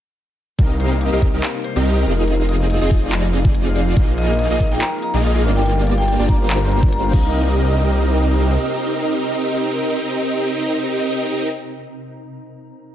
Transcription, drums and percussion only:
0.59 kick, closed hi-hat
0.80 closed hi-hat
1.01 closed hi-hat
1.22 kick, closed hi-hat
1.43 clap, closed hi-hat
1.64 closed hi-hat
1.85 closed hi-hat
2.07 closed hi-hat
2.28 closed hi-hat
2.49 closed hi-hat
2.70 closed hi-hat
2.91 kick, closed hi-hat
3.12 clap, closed hi-hat
3.33 closed hi-hat
3.45 kick
3.55 closed hi-hat
3.76 closed hi-hat
3.97 kick, closed hi-hat
4.18 closed hi-hat
4.39 closed hi-hat
4.60 kick, closed hi-hat
4.81 clap, closed hi-hat
5.02 closed hi-hat
5.23 closed hi-hat
5.45 closed hi-hat
5.66 closed hi-hat
5.87 closed hi-hat
6.08 closed hi-hat
6.29 kick, closed hi-hat
6.50 clap, closed hi-hat
6.71 closed hi-hat
6.83 kick
6.93 closed hi-hat
7.13 kick, crash

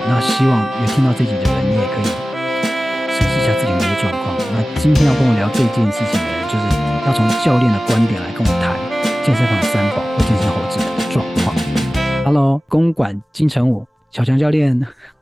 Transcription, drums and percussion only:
0.28 snare, closed hi-hat
0.87 snare, closed hi-hat
1.45 kick, closed hi-hat
2.04 snare, closed hi-hat
2.62 snare, closed hi-hat
3.21 kick, closed hi-hat
3.79 snare, closed hi-hat
4.38 snare
4.57 mid tom
4.76 floor tom
4.95 kick, crash, shaker
5.12 shaker
5.54 snare, closed hi-hat, shaker
6.12 snare, closed hi-hat, shaker
6.28 shaker
6.43 shaker
6.71 kick, closed hi-hat, shaker
6.87 shaker
7.29 snare, closed hi-hat, shaker
7.87 snare, closed hi-hat, shaker
8.02 shaker
8.17 shaker
8.45 kick, closed hi-hat, shaker
8.61 shaker
9.03 snare, closed hi-hat, shaker
9.62 snare, closed hi-hat, shaker
9.76 shaker
9.91 shaker
10.20 kick, snare, shaker
10.34 shaker
10.40 snare
10.78 snare, shaker
10.98 snare
11.07 shaker
11.36 snare, shaker
11.51 shaker
11.56 snare
11.65 shaker
11.75 snare
11.94 kick, crash, shaker

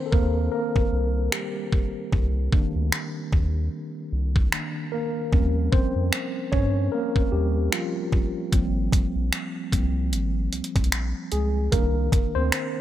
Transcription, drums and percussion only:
0.12 kick
0.76 kick
1.32 finger snap
1.72 kick
2.12 kick
2.52 kick
2.92 finger snap
3.33 kick
4.36 kick
4.52 finger snap
5.33 kick
5.73 kick
6.13 finger snap
6.53 kick
7.16 kick
7.72 finger snap
8.13 kick
8.53 kick, closed hi-hat
8.93 kick, closed hi-hat
9.33 finger snap, closed hi-hat
9.72 kick, closed hi-hat
10.13 closed hi-hat
10.53 closed hi-hat
10.64 closed hi-hat
10.76 kick, closed hi-hat
10.84 closed hi-hat
10.92 finger snap, closed hi-hat
11.32 closed hi-hat
11.72 kick, closed hi-hat
12.12 kick, closed hi-hat
12.52 finger snap, closed hi-hat

